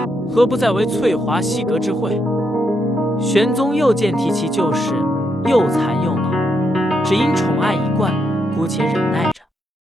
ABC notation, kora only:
X:1
M:4/4
L:1/16
Q:"Swing 16ths" 1/4=103
K:G#m
V:1 name="Kora"
D B, z3 A, G, D3 B, G,3 G, D | B, A, G, z D3 B, z4 A, G, z D | D C z3 A, F, D3 C F,3 F, D | C A, F, z D3 C z4 A, F, z D |]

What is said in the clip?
何不再为翠华西阁之会？”玄宗又见提其旧事，又惭又恼，只因宠爱已惯，姑且忍耐着。